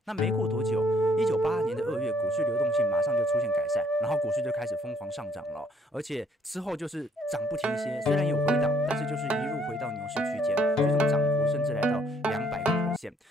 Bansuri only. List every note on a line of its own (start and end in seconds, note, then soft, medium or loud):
0.21 1.78 A4 medium
1.76 5.62 D5 medium
7.16 7.22 E5 soft
7.21 7.60 D5 soft
7.63 8.07 E5 medium
8.06 8.93 D5 medium
8.91 9.36 F5 medium
9.36 9.47 F#5 medium
9.47 10.16 F5 medium
10.15 10.35 E5 medium
10.35 10.77 D5 medium
10.35 10.40 E5 medium
10.77 11.95 D5 medium
12.25 12.30 A5 medium
12.29 12.65 F5 medium
12.69 12.88 F5 medium
12.88 12.96 A5 medium